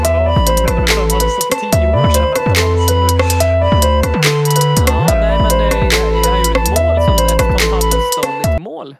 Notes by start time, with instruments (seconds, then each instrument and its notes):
Already playing: 808-style bass E2
0.05 grand piano E5, closed hi-hat
0.26 grand piano D5, flute B5
0.36 808-style bass A1
0.47 grand piano C5, closed hi-hat
0.57 closed hi-hat
0.67 808-style bass A1, grand piano B4, flute A5, cross-stick, closed hi-hat
0.78 808-style bass A1
0.89 grand piano A4, flute C6, clap, closed hi-hat
1.09 flute B5, closed hi-hat
1.20 grand piano B4, closed hi-hat
1.41 closed hi-hat
1.52 flute A5, cross-stick, closed hi-hat
1.72 808-style bass D2, grand piano E5, closed hi-hat
1.93 808-style bass D3, grand piano D5, flute B5
2.04 808-style bass D2
2.14 grand piano C5, closed hi-hat
2.36 grand piano B4, flute A5, cross-stick, closed hi-hat
2.46 808-style bass F2
2.56 grand piano A4, flute C6, clap, closed hi-hat
2.77 flute B5
2.88 grand piano B4, closed hi-hat
3.09 closed hi-hat
3.19 flute A5, cross-stick
3.30 closed hi-hat
3.40 grand piano E5, closed hi-hat
3.61 grand piano D5, flute B5
3.72 808-style bass D2
3.82 grand piano C5, closed hi-hat
4.03 808-style bass D2, grand piano B4, flute A5, cross-stick, closed hi-hat
4.14 808-style bass D3
4.24 grand piano A4, flute C6, clap, closed hi-hat
4.45 flute B5, closed hi-hat
4.51 closed hi-hat
4.56 grand piano B4, closed hi-hat
4.61 closed hi-hat
4.77 808-style bass D2, closed hi-hat
4.87 flute A5, cross-stick, closed hi-hat
4.98 808-style bass F3
5.08 808-style bass A1, grand piano E5, closed hi-hat
5.29 grand piano D5, flute B5
5.40 808-style bass A1
5.50 grand piano C5, closed hi-hat
5.71 grand piano B4, flute A5, cross-stick, closed hi-hat
5.81 808-style bass A1
5.92 grand piano A4, flute C6, clap, closed hi-hat
6.13 flute B5
6.23 grand piano B4, closed hi-hat
6.44 closed hi-hat
6.55 flute A5, cross-stick
6.66 808-style bass E2, closed hi-hat
6.76 grand piano E5, closed hi-hat
6.97 grand piano D5, flute B5
7.08 808-style bass A1
7.18 grand piano C5, closed hi-hat
7.28 closed hi-hat
7.39 808-style bass A1, grand piano B4, flute A5, cross-stick, closed hi-hat
7.49 808-style bass A1
7.60 grand piano A4, flute C6, clap, closed hi-hat
7.81 flute B5, closed hi-hat
7.91 grand piano B4, closed hi-hat
8.12 closed hi-hat
8.23 flute A5, cross-stick, closed hi-hat
8.44 808-style bass D2, grand piano E5, closed hi-hat